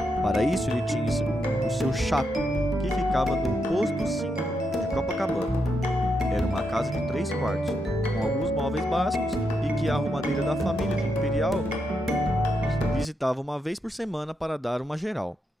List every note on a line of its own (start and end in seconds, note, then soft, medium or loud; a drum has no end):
0.00 0.49 D2 medium
0.00 0.32 F#4 medium
0.00 0.36 F#5 medium
0.16 0.47 F#3 medium
0.16 0.47 F#4 medium
0.16 high bongo soft
0.16 high conga soft
0.34 0.68 E4 medium
0.34 0.69 E5 medium
0.34 high bongo medium
0.34 high conga medium
0.34 claves medium
0.53 1.04 A1 medium
0.53 0.83 A3 medium
0.53 0.83 A4 medium
0.53 high conga medium
0.71 1.05 E4 medium
0.71 1.09 E5 medium
0.71 high bongo medium
0.71 high conga soft
0.89 1.20 D3 medium
0.89 1.20 D4 medium
0.89 high bongo soft
0.89 high conga soft
0.89 claves medium
1.07 1.94 A1 medium
1.07 1.42 D4 medium
1.07 1.45 D5 medium
1.07 high bongo soft
1.07 low bongo medium
1.07 high conga medium
1.26 1.42 E3 medium
1.26 1.42 E4 medium
1.26 high bongo soft
1.26 high conga medium
1.43 1.74 C3 medium
1.43 1.52 C4 medium
1.43 1.75 C4 medium
1.43 1.52 C5 medium
1.43 high bongo medium
1.43 high conga soft
1.43 claves medium
1.62 1.96 E4 medium
1.62 1.97 E5 medium
1.62 high bongo soft
1.62 high conga soft
1.80 1.96 E3 medium
1.80 1.96 E4 medium
1.80 high bongo medium
1.80 high conga loud
1.99 2.33 D2 medium
1.99 2.29 A3 medium
1.99 2.16 B3 medium
1.99 2.29 A4 medium
1.99 2.18 B4 medium
1.99 high conga soft
2.16 2.25 C4 medium
2.16 2.26 C5 medium
2.16 high bongo medium
2.16 high conga soft
2.16 claves medium
2.35 2.53 A1 medium
2.35 2.66 D3 medium
2.35 2.70 D4 medium
2.35 2.66 D4 medium
2.35 2.70 D5 loud
2.35 high bongo soft
2.35 high conga soft
2.54 3.41 G1 medium
2.54 high bongo soft
2.54 low bongo medium
2.54 high conga soft
2.72 3.03 G3 medium
2.72 3.03 G4 medium
2.72 high bongo soft
2.72 high conga medium
2.89 3.24 F#4 medium
2.89 3.24 F#5 medium
2.89 high bongo medium
2.89 high conga soft
2.89 claves medium
3.09 3.39 F#3 medium
3.09 3.40 F#4 medium
3.09 high bongo soft
3.09 high conga soft
3.26 3.61 E4 medium
3.26 3.61 E5 medium
3.26 high bongo medium
3.26 high conga loud
3.26 claves medium
3.45 3.97 G2 medium
3.45 3.76 G3 medium
3.45 3.76 G4 medium
3.45 high conga medium
3.63 3.98 E4 medium
3.63 4.02 E5 medium
3.63 high bongo medium
3.63 high conga soft
3.82 4.12 D3 medium
3.82 4.13 D4 medium
3.82 high bongo soft
3.82 high conga soft
3.82 claves medium
3.99 4.87 F#2 medium
3.99 4.34 D4 medium
3.99 4.38 D5 medium
3.99 high bongo soft
3.99 low bongo medium
3.99 high conga medium
4.19 4.34 A#3 medium
4.19 4.34 A#4 medium
4.19 high bongo soft
4.36 4.68 E3 medium
4.36 4.59 C#4 medium
4.36 4.68 E4 medium
4.36 4.62 C#5 medium
4.36 high bongo medium
4.36 high conga soft
4.36 claves medium
4.56 high bongo soft
4.56 high conga soft
4.60 4.71 E4 medium
4.60 4.71 E5 medium
4.71 4.90 A#3 medium
4.71 4.80 E4 medium
4.71 4.90 A#4 medium
4.71 4.81 E5 medium
4.71 high bongo medium
4.71 high conga medium
4.89 5.26 F#2 medium
4.89 4.98 C#4 medium
4.89 5.23 C#4 medium
4.89 4.99 C#5 medium
4.89 5.23 C#5 medium
4.89 high conga soft
5.08 5.61 E4 medium
5.08 5.61 E5 medium
5.08 high bongo medium
5.08 high conga soft
5.08 claves medium
5.28 5.46 C#2 medium
5.28 5.59 E3 medium
5.28 5.59 E4 medium
5.28 high bongo loud
5.28 high conga soft
5.42 high bongo medium
5.47 6.33 B1 medium
5.47 high conga soft
5.54 low bongo loud
5.66 5.96 A3 medium
5.66 5.96 A4 medium
5.66 low bongo medium
5.66 high conga medium
5.83 6.18 F#4 medium
5.83 6.21 F#5 medium
5.83 high bongo medium
5.83 high conga soft
5.83 claves medium
6.02 6.33 F#3 medium
6.02 6.33 F#4 medium
6.02 high bongo soft
6.02 high conga soft
6.19 6.47 E4 medium
6.19 6.51 E5 medium
6.19 high bongo medium
6.19 high conga medium
6.19 claves medium
6.39 6.91 F#2 medium
6.39 6.70 A3 medium
6.39 6.70 A4 medium
6.39 high conga medium
6.50 6.55 D4 medium
6.50 6.58 D5 medium
6.55 6.91 E4 medium
6.55 6.95 E5 medium
6.55 high bongo medium
6.55 high conga soft
6.76 7.06 D3 medium
6.76 7.07 D4 medium
6.76 high bongo soft
6.76 high conga soft
6.76 claves medium
6.92 7.80 E2 medium
6.92 7.28 D4 medium
6.92 7.31 D5 medium
6.92 high bongo soft
6.92 low bongo medium
6.92 high conga medium
7.12 7.28 G3 medium
7.12 7.28 G4 medium
7.12 high bongo soft
7.29 7.62 D3 medium
7.29 7.47 B3 medium
7.29 7.62 D4 medium
7.29 7.47 B4 medium
7.29 high bongo medium
7.29 high conga soft
7.29 claves medium
7.48 7.83 D4 medium
7.48 7.87 D5 medium
7.48 high bongo soft
7.48 high conga soft
7.68 7.84 G3 medium
7.68 7.84 G4 medium
7.68 high bongo medium
7.68 high conga medium
7.85 8.21 A1 medium
7.85 8.17 G3 medium
7.85 8.02 A3 medium
7.85 8.17 G4 medium
7.85 8.05 A4 medium
7.85 high conga soft
8.03 8.08 B3 medium
8.03 8.09 B4 medium
8.03 high bongo medium
8.03 high conga soft
8.03 claves medium
8.17 8.21 C4 soft
8.17 8.24 C5 medium
8.21 8.40 C#2 medium
8.21 8.53 C#3 medium
8.21 8.56 C#4 medium
8.21 8.53 C#4 medium
8.21 8.56 C#5 medium
8.21 high bongo soft
8.21 high conga soft
8.41 9.27 D2 medium
8.41 high bongo soft
8.41 low bongo medium
8.41 high conga soft
8.59 8.90 A3 medium
8.59 8.90 A4 medium
8.59 high bongo soft
8.59 high conga medium
8.77 9.12 F#4 medium
8.77 9.15 F#5 medium
8.77 high bongo medium
8.77 high conga soft
8.77 claves medium
8.95 9.26 F#3 medium
8.95 9.27 F#4 medium
8.95 high bongo soft
8.95 high conga soft
9.13 9.48 E4 medium
9.13 9.48 E5 medium
9.13 high bongo medium
9.13 high conga medium
9.13 claves medium
9.33 9.84 A1 medium
9.33 9.63 A3 medium
9.33 9.63 A4 medium
9.33 high conga loud
9.50 9.85 E4 medium
9.50 9.89 E5 medium
9.50 high bongo medium
9.50 high conga soft
9.69 10.00 D3 medium
9.69 10.00 D4 medium
9.69 high bongo soft
9.69 high conga soft
9.69 claves medium
9.87 10.74 D2 medium
9.87 10.21 D4 medium
9.87 10.21 D5 medium
9.87 high bongo soft
9.87 low bongo medium
9.87 high conga medium
10.06 10.21 F#3 medium
10.06 10.22 F#4 medium
10.06 high bongo soft
10.23 10.54 D3 medium
10.23 10.29 C#4 medium
10.23 10.55 D4 medium
10.23 10.29 C#5 medium
10.23 high bongo medium
10.23 high conga loud
10.23 claves medium
10.35 10.41 D#4 soft
10.35 10.43 D#5 medium
10.41 10.76 E4 medium
10.41 10.80 E5 medium
10.41 high bongo soft
10.60 10.76 F#3 medium
10.60 10.76 F#4 medium
10.60 high bongo medium
10.60 low conga loud
10.78 11.31 A1 medium
10.78 11.10 G3 medium
10.78 10.96 D4 medium
10.78 11.10 G4 medium
10.78 10.96 D5 medium
10.78 high bongo medium
10.78 low conga medium
10.91 high bongo medium
10.97 11.14 C#4 medium
10.97 11.15 C#5 medium
10.97 claves medium
11.03 low bongo medium
11.15 11.46 C#3 medium
11.15 11.49 C#4 medium
11.15 11.47 C#4 medium
11.15 11.50 C#5 medium
11.15 low bongo medium
11.28 low bongo medium
11.34 12.20 D2 medium
11.52 11.68 A3 medium
11.52 11.68 A4 medium
11.52 low bongo medium
11.52 low conga loud
11.66 low bongo medium
11.71 12.06 D3 medium
11.71 12.06 D5 medium
11.71 high bongo medium
11.71 high conga soft
11.71 claves medium
11.89 12.04 F#3 medium
11.89 12.04 F#4 medium
11.89 12.05 A4 medium
11.89 high conga soft
12.08 12.23 D3 medium
12.08 12.42 F#3 medium
12.08 12.23 D4 medium
12.08 12.24 D5 medium
12.08 12.46 F#5 loud
12.08 high bongo medium
12.08 high conga loud
12.08 claves medium
12.26 12.77 A1 medium
12.26 12.56 F#3 medium
12.26 12.56 F#4 medium
12.26 12.57 A4 medium
12.26 high conga soft
12.44 12.79 E3 medium
12.44 12.79 E5 medium
12.44 high bongo medium
12.44 high conga soft
12.62 12.78 D3 medium
12.62 12.78 D4 medium
12.62 12.78 D5 medium
12.62 high conga soft
12.62 claves medium
12.81 13.05 F#1 medium
12.81 13.05 D3 medium
12.81 13.05 F#3 medium
12.81 13.05 F#4 medium
12.81 13.05 A4 medium
12.81 13.05 D5 medium
12.81 high bongo medium
12.81 low bongo medium
12.81 high conga medium
13.00 high conga medium